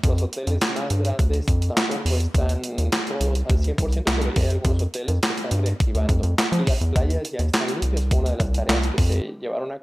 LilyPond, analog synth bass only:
\new Staff \with { instrumentName = "Analog synth bass" } { \clef bass \time 4/4 \key f \lydian \tempo 4 = 104 f,8 r16 f,16 r8 g,8 d,8 f,8 r8 e,8 | ees,8 r16 ees,16 r8 c,8 d,8 c,8 c,8 f,8 | f,8 r16 f,16 r8 g,8 r16 d,16 f,16 f,16 r16 f16 r16 e,16 | ees,8 r16 ees,16 r8 c,8 d,8 c,8 c,8 f,8 | }